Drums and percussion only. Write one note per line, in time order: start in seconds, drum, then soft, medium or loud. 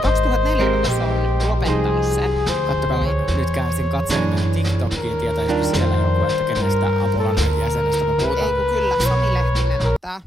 0.03 brush sweep soft
0.03 snare soft
0.84 snare medium
0.84 hi-hat pedal soft
1.40 snare soft
1.65 brush sweep soft
1.65 snare soft
2.46 snare soft
2.46 hi-hat pedal soft
3.02 kick soft
3.27 brush sweep soft
3.27 snare soft
4.09 snare soft
4.09 hi-hat pedal soft
4.36 snare soft
4.64 snare soft
4.91 brush sweep soft
4.91 snare soft
5.73 snare soft
5.73 hi-hat pedal medium
6.29 snare soft
6.55 brush sweep soft
6.55 snare soft
7.37 snare soft
7.37 hi-hat pedal soft
7.93 snare soft
8.19 brush sweep soft
8.19 snare soft
8.99 snare soft
8.99 hi-hat pedal soft
9.55 snare soft
9.80 brush sweep soft
9.80 snare soft